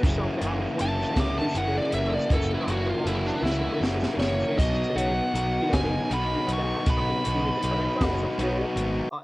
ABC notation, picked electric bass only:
X:1
M:6/8
L:1/8
Q:3/8=53
K:B
V:1 name="Picked electric bass" clef=bass
F,,, F,,, F,,, C,, F,,, F,,, | F,,, F,,, F,,, C,, F,,, F,,, | B,,, B,,, B,,, F,,, B,,, B,,, | B,,, B,,, B,,, F,,, B,,, G,,, |]